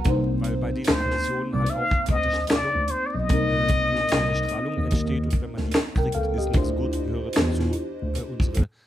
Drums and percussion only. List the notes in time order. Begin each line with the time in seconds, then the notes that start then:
0.05 kick, closed hi-hat
0.44 closed hi-hat
0.84 finger snap, snare, closed hi-hat
1.11 snare
1.24 closed hi-hat
1.66 closed hi-hat
1.91 kick
2.06 kick, closed hi-hat
2.33 snare
2.47 finger snap, snare, closed hi-hat
2.88 closed hi-hat
3.29 kick, closed hi-hat
3.69 kick, closed hi-hat
3.95 snare
4.09 finger snap, snare, closed hi-hat
4.49 closed hi-hat
4.91 kick, closed hi-hat
5.30 kick, closed hi-hat
5.57 snare
5.71 finger snap, snare, closed hi-hat
5.96 kick
6.12 closed hi-hat
6.54 kick, closed hi-hat
6.93 closed hi-hat
7.33 finger snap, snare, closed hi-hat
7.59 snare
7.73 closed hi-hat
8.15 closed hi-hat
8.40 kick
8.55 kick, closed hi-hat